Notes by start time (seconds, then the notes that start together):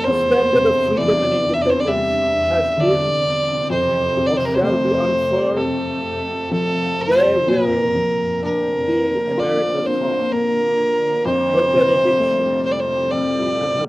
Already playing: C3
0.05 E2 D4 C5
0.53 C3
0.97 E3 D5
1.53 E5
1.62 D5
1.70 C5
1.80 D5
1.87 G3 C4 E5
2.72 E5
2.77 D3 D5
3.69 F2 A3 C5
4.17 C3
4.26 D5
4.37 C5
4.45 A#4
4.54 C5
4.63 A3 C5
5.57 C4 A4
6.51 F3 A4
7.01 C5
7.47 A#2 D3 A#3 C4 A#4
7.95 F3
8.43 D4 A#4
9.37 D4 F4 D5
9.86 C5
10.32 A#3 A#4
11.25 F2 A2 F3 G3 C5
11.73 C3
12.20 A3
12.66 C5
12.72 D5
12.80 C5
13.10 A3 C4 D5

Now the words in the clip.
the standard of freedom and independence has been or shall be unfurled, there will be America's heart, her benedictions, and her